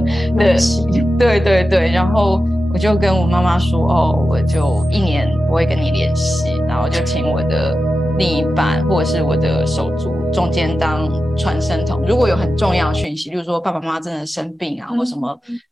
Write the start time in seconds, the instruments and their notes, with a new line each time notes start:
Already playing: synth drone D#2 A#2, analog synth pad A#3 F#4 D#5
4.10 analog synth pad D#3
4.43 analog synth pad B4
7.01 analog synth pad G#4